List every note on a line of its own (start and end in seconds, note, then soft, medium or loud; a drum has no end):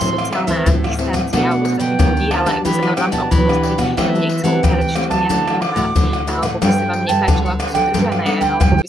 0.00 0.29 A2 medium
0.00 0.63 A2 medium
0.00 0.45 E3 medium
0.00 0.45 C4 soft
0.00 0.16 E4 medium
0.00 0.45 E4 medium
0.00 0.16 A4 medium
0.00 0.17 C5 medium
0.00 0.17 E5 medium
0.00 0.34 C6 medium
0.00 pandeiro medium
0.00 maracas medium
0.00 surdo medium
0.18 0.32 A4 soft
0.18 0.33 C5 soft
0.18 0.33 E5 soft
0.18 pandeiro soft
0.18 tamborim medium
0.18 maracas soft
0.32 0.48 E4 soft
0.32 0.48 A4 soft
0.32 0.47 C5 soft
0.32 0.99 E5 medium
0.32 0.46 E5 medium
0.32 pandeiro medium
0.32 tamborim medium
0.47 0.62 E3 medium
0.47 0.66 E3 medium
0.47 0.93 C4 medium
0.47 0.94 E4 medium
0.47 0.82 A4 medium
0.47 0.81 C5 medium
0.47 0.80 E5 medium
0.47 pandeiro medium
0.47 maracas medium
0.47 surdo soft
0.66 1.08 A2 medium
0.66 0.97 E3 medium
0.66 pandeiro medium
0.66 maracas medium
0.66 surdo loud
0.84 0.98 A4 soft
0.84 0.99 C5 soft
0.84 0.99 E5 soft
0.84 pandeiro soft
0.84 tamborim medium
0.84 maracas soft
0.98 1.27 E3 medium
0.98 1.27 C4 medium
0.98 1.14 E4 medium
0.98 1.27 E4 medium
0.98 1.14 A4 medium
0.98 1.13 C5 medium
0.98 1.12 E5 medium
0.98 pandeiro medium
0.98 maracas medium
1.13 1.28 A2 medium
1.13 1.31 A4 soft
1.13 1.30 C5 soft
1.13 1.30 E5 soft
1.13 pandeiro medium
1.13 tamborim medium
1.13 maracas medium
1.13 surdo soft
1.32 1.75 B2 medium
1.32 1.96 B2 medium
1.32 1.75 A3 medium
1.32 1.48 D4 medium
1.32 1.76 D4 soft
1.32 1.76 F#4 medium
1.32 1.48 A4 medium
1.32 1.49 B4 medium
1.32 1.49 D5 medium
1.32 1.79 F#5 medium
1.32 pandeiro medium
1.32 tamborim medium
1.32 maracas medium
1.32 surdo medium
1.50 1.64 A4 soft
1.50 1.64 B4 soft
1.50 1.65 D5 soft
1.50 pandeiro soft
1.50 maracas soft
1.65 muted cavaquinho stroke soft
1.65 pandeiro medium
1.65 maracas medium
1.79 1.95 B2 medium
1.79 2.14 A4 medium
1.79 2.13 B4 medium
1.79 2.12 D5 medium
1.79 2.32 G5 medium
1.79 pandeiro medium
1.79 maracas medium
1.98 2.61 F#2 soft
1.98 2.55 D#3 medium
1.98 2.43 A3 soft
1.98 2.43 D4 medium
1.98 pandeiro medium
1.98 tamborim medium
1.98 maracas medium
1.98 surdo loud
2.16 muted cavaquinho stroke soft
2.16 pandeiro soft
2.16 maracas soft
2.16 surdo soft
2.31 2.46 D4 soft
2.31 2.46 A4 medium
2.31 2.46 B4 medium
2.31 2.44 D5 medium
2.31 2.64 A5 medium
2.31 pandeiro medium
2.31 tamborim medium
2.31 surdo soft
2.46 2.91 B3 medium
2.46 2.92 D4 medium
2.46 2.92 G4 medium
2.46 2.63 A4 medium
2.46 2.63 B4 medium
2.46 2.62 D5 medium
2.46 pandeiro medium
2.46 tamborim medium
2.46 maracas medium
2.46 surdo soft
2.65 3.28 E3 soft
2.65 2.93 E3 medium
2.65 2.80 E4 medium
2.65 2.80 G4 medium
2.65 2.81 B4 medium
2.65 2.81 D5 medium
2.65 2.95 B5 medium
2.65 pandeiro medium
2.65 maracas medium
2.65 surdo medium
2.82 2.97 G4 soft
2.82 2.97 B4 soft
2.82 2.97 D5 soft
2.82 pandeiro soft
2.82 tamborim medium
2.82 maracas soft
2.97 3.28 B3 medium
2.97 3.28 D4 medium
2.97 3.13 E4 soft
2.97 3.29 G4 medium
2.97 3.13 G4 soft
2.97 3.12 B4 medium
2.97 3.10 D5 medium
2.97 3.11 G5 medium
2.97 pandeiro medium
2.97 tamborim medium
2.97 maracas medium
3.12 3.27 B2 medium
3.12 3.46 G4 medium
3.12 3.45 B4 medium
3.12 3.45 D5 medium
3.12 3.32 A5 medium
3.12 pandeiro medium
3.12 maracas medium
3.12 surdo soft
3.31 3.94 B2 medium
3.31 3.73 E3 medium
3.31 3.80 B5 medium
3.31 pandeiro medium
3.31 maracas medium
3.31 surdo loud
3.48 3.92 B3 medium
3.48 3.93 D4 medium
3.48 3.93 G4 medium
3.48 3.62 G4 soft
3.48 3.63 B4 soft
3.48 3.63 D5 soft
3.48 pandeiro soft
3.48 tamborim medium
3.48 maracas soft
3.62 3.78 E4 medium
3.62 3.79 G4 medium
3.62 3.78 B4 medium
3.62 3.77 D5 medium
3.62 pandeiro medium
3.78 3.93 B2 medium
3.78 3.96 G4 soft
3.78 3.95 B4 soft
3.78 3.95 D5 soft
3.78 pandeiro medium
3.78 tamborim medium
3.78 maracas medium
3.78 surdo soft
3.97 4.39 E3 loud
3.97 4.60 E3 soft
3.97 4.28 A3 soft
3.97 4.28 C4 medium
3.97 4.12 G4 medium
3.97 4.29 G4 medium
3.97 4.13 C5 medium
3.97 4.45 E5 medium
3.97 4.13 E5 medium
3.97 4.13 A5 medium
3.97 pandeiro medium
3.97 tamborim medium
3.97 maracas medium
3.97 surdo medium
4.15 4.28 C5 soft
4.15 4.28 E5 soft
4.15 4.29 A5 soft
4.15 pandeiro soft
4.15 maracas soft
4.29 muted cavaquinho stroke soft
4.29 pandeiro medium
4.44 4.59 E3 medium
4.44 4.90 A3 medium
4.44 4.90 C4 medium
4.44 4.90 G4 medium
4.44 4.78 C5 medium
4.44 4.78 E5 medium
4.44 4.65 F#5 medium
4.44 4.77 A5 medium
4.44 pandeiro medium
4.44 maracas medium
4.63 5.19 E3 medium
4.63 5.09 G5 medium
4.63 pandeiro medium
4.63 tamborim medium
4.63 maracas medium
4.63 surdo loud
4.81 pandeiro soft
4.81 maracas soft
4.81 surdo soft
4.95 5.24 A3 medium
4.95 5.24 C4 medium
4.95 5.11 G4 medium
4.95 5.24 G4 medium
4.95 5.11 C5 medium
4.95 5.10 E5 medium
4.95 5.09 A5 soft
4.95 pandeiro medium
4.95 tamborim medium
4.95 maracas medium
5.10 5.28 C5 soft
5.10 5.27 E5 medium
5.10 5.63 A5 medium
5.10 5.27 A5 medium
5.10 pandeiro medium
5.10 tamborim medium
5.10 maracas medium
5.10 surdo soft
5.29 5.57 D3 medium
5.29 5.92 D3 soft
5.29 5.61 A3 medium
5.29 5.45 E4 medium
5.29 5.61 E4 medium
5.29 5.61 F#4 medium
5.29 5.45 A4 medium
5.29 5.45 D5 medium
5.29 5.46 F#5 medium
5.29 pandeiro medium
5.29 maracas medium
5.29 surdo medium
5.47 5.61 A4 soft
5.47 5.62 D5 soft
5.47 5.62 F#5 soft
5.47 pandeiro soft
5.47 tamborim medium
5.47 maracas soft
5.61 5.77 E4 soft
5.61 5.77 A4 soft
5.61 5.76 D5 medium
5.61 5.75 F#5 medium
5.61 6.28 D6 medium
5.61 pandeiro medium
5.61 tamborim medium
5.76 5.91 A2 medium
5.76 6.22 A3 medium
5.76 6.22 E4 medium
5.76 6.22 F#4 medium
5.76 6.10 A4 medium
5.76 6.10 D5 medium
5.76 6.09 F#5 medium
5.76 pandeiro medium
5.76 maracas medium
5.76 surdo soft
5.96 6.58 A2 medium
5.96 6.38 D3 medium
5.96 pandeiro medium
5.96 maracas medium
5.96 surdo medium
6.13 6.27 A4 soft
6.13 6.28 D5 soft
6.13 6.28 F#5 soft
6.13 pandeiro soft
6.13 tamborim medium
6.13 maracas soft
6.27 6.47 A3 soft
6.27 6.43 E4 medium
6.27 6.47 E4 medium
6.27 6.48 F#4 medium
6.27 6.44 A4 medium
6.27 6.43 D5 medium
6.27 6.42 F#5 medium
6.27 pandeiro medium
6.27 maracas medium
6.43 6.58 A2 medium
6.43 6.60 A4 soft
6.43 6.60 D5 soft
6.43 6.59 F#5 soft
6.43 pandeiro medium
6.43 tamborim medium
6.43 maracas medium
6.43 surdo soft
6.61 7.04 G2 medium
6.61 7.25 G3 medium
6.61 7.04 B3 soft
6.61 6.77 D4 medium
6.61 7.05 D4 medium
6.61 6.77 A4 medium
6.61 7.05 A4 medium
6.61 6.78 B4 medium
6.61 7.09 G5 medium
6.61 6.78 G5 medium
6.61 pandeiro medium
6.61 tamborim medium
6.61 maracas medium
6.61 surdo medium
6.79 6.93 A4 soft
6.79 6.93 B4 soft
6.79 6.94 G5 soft
6.79 pandeiro soft
6.79 maracas soft
6.93 muted cavaquinho stroke soft
6.93 pandeiro medium
7.07 7.24 G2 medium
7.07 7.43 A4 medium
7.07 7.42 B4 medium
7.07 7.42 G5 medium
7.07 7.42 A5 medium
7.07 pandeiro medium
7.07 maracas medium
7.28 7.91 D3 medium
7.28 7.84 D3 medium
7.28 7.72 B3 soft
7.28 7.72 D4 soft
7.28 7.73 A4 medium
7.28 pandeiro medium
7.28 tamborim medium
7.28 maracas medium
7.28 surdo medium
7.44 7.51 F#5 medium
7.44 muted cavaquinho stroke soft
7.44 pandeiro soft
7.44 maracas soft
7.44 surdo soft
7.59 7.75 D4 soft
7.59 7.75 A4 medium
7.59 7.74 B4 medium
7.59 7.73 G5 soft
7.59 pandeiro medium
7.59 tamborim medium
7.59 maracas medium
7.59 surdo soft
7.73 8.21 B3 medium
7.73 8.21 D4 medium
7.73 8.21 A4 medium
7.73 7.92 A4 medium
7.73 7.92 B4 medium
7.73 8.21 G5 medium
7.73 7.91 G5 medium
7.73 pandeiro medium
7.73 tamborim medium
7.73 maracas medium
7.73 surdo soft
7.93 8.22 G2 medium
7.93 8.57 G3 soft
7.93 8.09 D4 medium
7.93 8.09 A4 medium
7.93 8.10 B4 medium
7.93 8.10 G5 medium
7.93 pandeiro medium
7.93 maracas medium
7.93 surdo medium
8.11 8.25 A4 soft
8.11 8.25 B4 soft
8.11 8.26 G5 soft
8.11 pandeiro soft
8.11 tamborim medium
8.11 maracas soft
8.25 8.57 B3 medium
8.25 8.41 D4 soft
8.25 8.58 D4 medium
8.25 8.41 A4 soft
8.25 8.58 A4 medium
8.25 8.40 B4 soft
8.25 8.32 F#5 medium
8.25 8.39 G5 medium
8.25 pandeiro medium
8.25 tamborim medium
8.40 8.56 D3 medium
8.40 8.75 A4 medium
8.40 8.74 B4 medium
8.40 8.74 G5 medium
8.40 8.82 G5 medium
8.40 pandeiro medium
8.40 maracas medium
8.40 surdo soft
8.60 8.82 G2 medium
8.60 8.82 D3 soft
8.60 pandeiro medium
8.60 tamborim medium
8.60 maracas medium
8.60 surdo loud
8.72 surdo medium
8.77 8.82 B3 medium
8.77 8.82 D4 medium
8.77 8.82 B4 soft
8.77 8.82 G5 soft
8.77 pandeiro soft
8.77 maracas soft